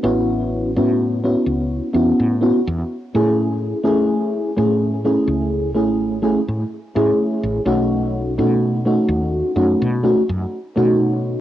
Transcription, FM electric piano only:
X:1
M:4/4
L:1/16
Q:"Swing 16ths" 1/4=63
K:Alyd
V:1 name="FM electric piano"
[B,CEF]3 [B,CEF]2 [B,CEF]3 [B,CEF]2 [B,CEF] z2 [A,CEG]3 | [A,CEG]3 [A,CEG]2 [A,CEG]3 [A,CEG]2 [A,CEG] z2 [A,CEG]3 | [A,CDF]3 [A,CDF]2 [A,CDF]3 [A,CDF]2 [A,CDF] z2 [A,CDF]3 |]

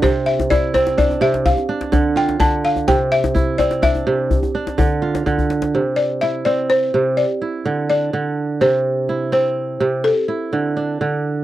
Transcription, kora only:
X:1
M:12/8
L:1/8
Q:3/8=84
K:C
V:1 name="Kora"
z2 E2 D3 D2 F3 | z2 E2 D3 D2 F3 | z2 E3 z2 E2 D3 | z2 E3 z2 E2 D3 |]
V:2 name="Kora" clef=bass
C,2 z C2 C, z2 D,2 D,2 | C,2 z C2 C, z2 D,2 D,2 | C,2 z C2 C, z2 D,2 D,2 | C,2 z C2 C, z2 D,2 D,2 |]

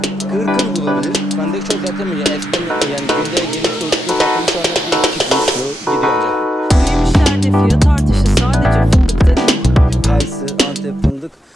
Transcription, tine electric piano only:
X:1
M:4/4
L:1/16
Q:"Swing 16ths" 1/4=108
K:Em
V:1 name="Tine electric piano"
z3 [DEGB] z2 [DEGB] z8 z | z3 [^DFAB] z2 [DFAB] z6 [DFAB] [DFAB] z | z3 [^DFAB] z2 [DFAB] z3 [DFAB] [DFAB]4- [DFAB] | [B,DEG]3 [B,DEG] z2 [B,DEG] z6 [B,DEB] [B,DEG] z |
z3 [B,DEG] z2 [B,DEG] z8 z |]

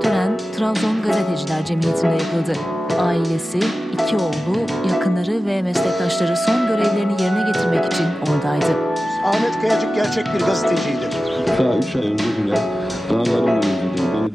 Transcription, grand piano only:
X:1
M:4/4
L:1/16
Q:"Swing 16ths" 1/4=84
K:F#m
V:1 name="Grand piano"
[F,CGAe]6 [F,CGAe]4 z [F,CGAe]4 z | [E,DFAe]6 [E,DFAe]4 z [E,DFAe] z4 | [F,CGAe]6 [F,CGAe]4 z [F,CGAe]4 z | [E,DFAe]6 [E,DFAe]4 z [E,DFAe]4 z |
[F,CGAe]6 [F,CGAe]4 z [F,CGAe]4 z |]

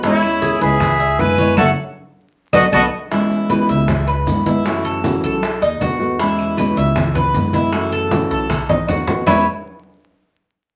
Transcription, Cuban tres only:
X:1
M:4/4
L:1/8
Q:1/4=156
K:E
V:1 name="Cuban tres"
E2 G B2 e2 c | [cef] z4 [ABd] [ABd] z | E2 B e2 B2 E- | E A2 A2 D F2 |
E2 B e2 B2 E- | E A2 A2 D F2 | [EBc] z6 z |]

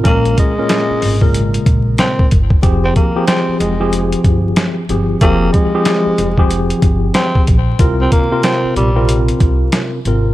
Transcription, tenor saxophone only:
X:1
M:4/4
L:1/16
Q:"Swing 16ths" 1/4=93
K:Fm
V:1 name="Tenor saxophone"
B,2 A,6- A, z3 C2 z2 | z C B,2 C2 A,3 z6 z | B,2 A,6- A, z3 C2 z2 | z C B,2 C2 G,3 z6 z |]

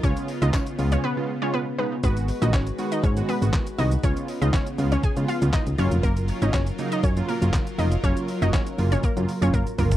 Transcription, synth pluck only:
X:1
M:4/4
L:1/16
Q:1/4=120
K:F#
V:1 name="Synth pluck"
[Cc]2 z [Dd] [Cc] z2 [Cc] [B,B] z2 [Cc] [B,B] z [B,B] z | [B,B]2 z [Dd] [Cc] z2 [Dd] [Cc]2 [B,B] z3 [Dd] z | [Cc]2 z [Dd] [Cc] z2 [Cc] [Gg]2 [Ee] z [Dd] z [Cc] z | [A,A]2 z [Dd] [Cc] z2 [Dd] [Cc]2 [A,A] z3 [Dd] z |
[Cc]2 z [Dd] [Cc] z2 [Cc] [A,A] z2 [Cc] [A,A] z [A,A] z |]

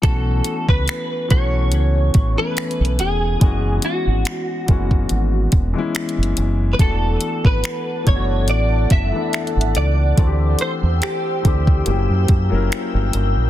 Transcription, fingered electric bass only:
X:1
M:4/4
L:1/16
Q:"Swing 16ths" 1/4=71
K:Bm
V:1 name="Fingered electric bass" clef=bass
B,,,2 z C,, z2 B,,,2 C,,2 A,,, z2 B,,, E,,,2 | F,,,2 z ^G,,, z2 F,,,2 G,,,2 E,,, z2 F,,, F,,,2 | E,,,2 z ^G,,, z2 F,,,2 A,,,2 F,,, z2 G,,, C,,2 | D,,2 z E,, z2 D,,2 F,,, F,, F,, F,,, z G,,, G,,, ^A,,, |]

